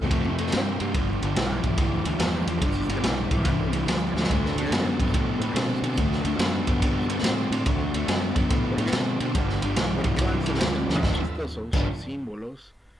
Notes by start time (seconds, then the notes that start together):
Already playing: A#3 E4 G4 C5
0.11 F2 C3 A3, kick, ride
0.38 C3 A3, ride
0.47 snare
0.52 G2 C3 A#3, snare, ride
0.79 G2 C3 A#3, ride
0.94 G1 G2 D3 C4 F#4 G#4 D#5, kick, ride
1.09 B3 F4 G4 D5
1.21 G1 G2 D3, ride
1.36 B1 G2 E3, snare, ride
1.63 B1 G2 E3, kick, ride
1.77 D2 G2 E3, kick, ride
2.05 D2 G2 E3, ride
2.19 E2 G2 F3, snare, ride
2.47 E2 G2 F3, ride
2.61 G1 G2 D3, kick, ride
2.89 G1 G2 D3, ride
3.02 B1 G2 E3, snare, ride
3.31 B1 G2 E3, kick, ride
3.45 C2 G2 E3, kick, ride
3.73 G2 E3, ride
3.86 D2 G2 F3, snare, ride
4.14 D2 G2 F3, snare
4.24 snare
4.30 D2 D3 A3 C4 F#4 A4 D5, kick, ride
4.45 snare
4.56 D2 D3 A3, ride
4.71 F#2 D3 B3, snare, ride
5.00 F#2 D3 B3, kick, ride
5.14 A2 D3 B3, kick, ride
5.40 A2 D3 B3, ride
5.54 B2 D3 C4, snare, ride
5.82 B2 D3 C4, ride
5.97 D2 D3 A3, kick, ride
6.12 snare
6.25 D2 D3 A3, ride
6.39 F#2 D3 B3, snare, ride
6.67 F#2 D3 B3, kick, ride
6.82 G2 D3 B3, kick, ride
7.09 D3 B3, ride
7.18 snare
7.23 A2 D3 C4, snare, ride
7.51 A2 D3 C4, ride
7.66 D2 D3 A3 C4 F#4 A4 D5, kick, ride
7.93 D2 D3 A3, ride
8.08 F#2 D3 B3, snare, ride
8.36 F#2 D3 B3, kick, ride
8.50 A2 D3 B3, kick, ride
8.77 A2 D3 B3, ride
8.86 snare
8.92 B2 D3 C4, snare, ride
9.20 B2 D3 C4, ride
9.35 G1 G2 D3 B3 F4 G4 D5, kick, ride
9.49 snare
9.62 G1 G2 D3, ride
9.76 B1 G2 E3, snare, ride
10.04 B1 G2 E3, kick, ride
10.19 C2 G2 E3, kick, ride
10.46 G2 E3, ride
10.54 snare
10.61 D2 G2 F3, snare, ride
10.89 D2 G2 F3, snare
10.96 floor tom
11.02 G1 G2 D3 F3 B3 D4 F4 A4 E5, kick, snare
11.73 G1 G2 D3 F3 B3 D4, kick, crash